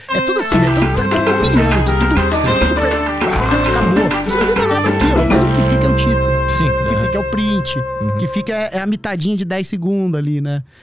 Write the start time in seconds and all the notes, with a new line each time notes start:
0.08 C4 C5
0.38 A3 A4
0.51 C2 E3 E4 E5, high bongo, high conga, long guiro, maracas
0.66 G3 G4, high conga, high timbale, maracas
0.81 G3 G4 A4, high bongo, high conga, high timbale, short guiro, claves, maracas
0.96 G2 C4 C5, high conga, short guiro, maracas
1.11 E3 E4 E5, high bongo, high conga, high timbale, long guiro, maracas
1.26 G3 G4 A4, high bongo, high conga, high timbale, claves, maracas
1.41 C2, high bongo, low bongo, high conga, short guiro, maracas
1.56 D#3 A3 D#4 A4 D#5, high bongo, high conga, high timbale, short guiro, maracas
1.70 G#3 G#4, high bongo, high conga, high timbale, long guiro, claves, maracas
1.86 G3 A#3 G4 G#4 A#4, high bongo, high conga, maracas
2.01 high bongo, high conga, high timbale, short guiro, maracas
2.15 D#2 G3 C4 G4 G#4 C5, high conga, high timbale, short guiro, claves, maracas
2.31 D#3 D4 D#4 D5 D#5, high bongo, high conga, long guiro, maracas
2.46 G3 C4 G4 G#4 C5, high bongo, high conga, high timbale, maracas
2.61 D2, high bongo, low bongo, high conga, high timbale, short guiro, claves, maracas
2.76 D3 A3 D4 A4 D5, short guiro, maracas
2.91 D3 D4 D5, high bongo, high conga, long guiro, maracas
3.06 G3 G4, high bongo, high conga, high timbale, maracas
3.21 F#3 F#4 A4, high bongo, high conga, high timbale, short guiro, claves, maracas
3.36 A1 C4 C5, high conga, short guiro, maracas
3.50 D3 D4 D5, high bongo, high conga, high timbale, long guiro, maracas
3.65 F#3 F#4 A4, high bongo, high conga, high timbale, claves, maracas
3.81 G1, high bongo, low bongo, high conga, low timbale, short guiro, maracas
3.95 D3 A3 D4 A4 D5, high bongo, high conga, high timbale, short guiro, maracas
4.10 G3 G4, high bongo, high timbale, long guiro, claves, maracas
4.26 G3 B3 G4 A4 B4, high conga, maracas
4.40 high bongo, high conga, high timbale, short guiro, maracas
4.55 G2 G3 A3 G4 A4, high conga, high timbale, short guiro, claves, maracas
4.60 A4
4.70 D3 D4 D5, high conga, long guiro, maracas
4.75 D4 D5
4.86 G3 A3 G4 A4, low bongo, high conga, high timbale, maracas
5.01 C2, low bongo, high conga, high timbale, short guiro, claves, maracas
5.16 E3 E4 E5, low bongo, high conga, short guiro, maracas
5.30 C2 C3 G3 A3 C4 E4 G4 C5, low bongo, low conga, low timbale, long guiro, claves, maracas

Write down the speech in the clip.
É tudo assim, né? Tudo, é tudo humilhante, é tudo, Sim. tudo super. Ah, acabou. Aí você vai ver não é nada daquilo. Mas o que fica é o título. Sim. O que aham. fica é o print. Uhum. O que fica é, é a mitadinha de 10 segundos ali, né?